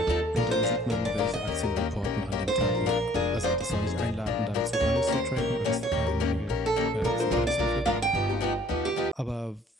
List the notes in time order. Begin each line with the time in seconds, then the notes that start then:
Already playing: A4
0.07 D#2 F3 C4 D#4 A4
0.35 A#1 F3 G#3 D4 F4 A#4
0.50 D4 F4 A#4 C5
0.63 F3 G#3 D4 F4 A#4
0.90 F1 F3 G#3 D4 F4 A#4
1.05 D5
1.18 F3 G#3 D4 F4 A#4
1.34 D#5
1.47 D#2 D#3 A#3 C#4 G4 A#4
1.63 C#4 G4 A#4
1.76 D#3 A#3 C#4 G4 A#4
2.03 A#1 D#3 A#3 C#4 G4 A#4
2.32 D#3 A#3 C#4 G4 A#4
2.48 C5
2.58 A#1 F3 G#3 D4 F4 A#4
2.75 D4 F4 A#4
2.86 F3 G#3 D4 F4 A#4
3.14 F1 F3 G#3 D4 F4 G#4 A#4
3.43 F3 G#3 D4 F4 A#4 C5
3.60 C5
3.70 F1 F3 C4 D#4 G#4
3.87 C4 D#4 G#4
3.98 F3 C4 D#4 G#4
4.26 A#1 F3 G#3 D4 F4 A#4
4.54 F3 G#3 D4 F4 A#4
4.73 C#5
4.80 D#2 D#3 A#3 C#4 G4 A#4
4.96 C#4 G4 A#4
5.07 D#3 A#3 C#4 G4 A#4
5.12 C5
5.36 A#1 D#3 A#3 C#4 G4 A#4
5.64 D#3 A#3 C#4 G4 A#4 C#5
5.83 C#5
5.92 D#2 D#3 A#3 C#4 G4 A#4
6.07 C#4 G4 A#4
6.20 D#3 A#3 C#4 G4 A#4
6.47 A#1 D#3 A#3 C#4 G4 A#4
6.66 A4
6.76 D#3 A#3 C#4 G4 A#4
7.02 A#1 F3 G#3 D4 F4 A#4
7.20 D4 F4 A#4 C5
7.30 C2 F3 G#3 D4 F4 A#4
7.47 D5
7.58 A#1 F3 G#3 D4 F4 A#4
7.85 G#1 F3 G#3 D4 F4 A#4 F5
8.02 G5
8.13 G1 F3 B3 D#4 G4
8.29 B3 D#4 G4
8.41 F3 B3 D#4 G4
8.69 D#2 F3 B3 D#4 G4
8.85 G4
8.96 F3 B3 D#4 G4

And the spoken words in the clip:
Und dann sieht man, welche Aktien reporten an dem Tag. Und also das soll nicht einladen, da zu Earnings zu traden, weil das äh, in der Regel äh, zu Verlusten führt. Aber